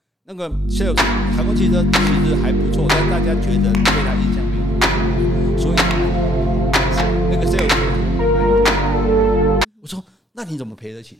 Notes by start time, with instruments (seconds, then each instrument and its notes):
0.51 sub bass G1, analog synth pad D3 G3 A#3 F4
0.99 clap
1.95 clap
2.07 finger snap
2.91 clap
3.75 finger snap
3.87 clap
4.35 sub bass G1, analog synth pad C3 F3 A3 F4
4.83 clap
5.79 clap
5.91 finger snap
6.75 clap
6.99 clap
7.59 finger snap
7.71 clap
8.19 sub bass G1, analog synth pad D3 G3 A#3 F4, analog synth lead A#4
8.67 clap
8.91 analog synth lead A4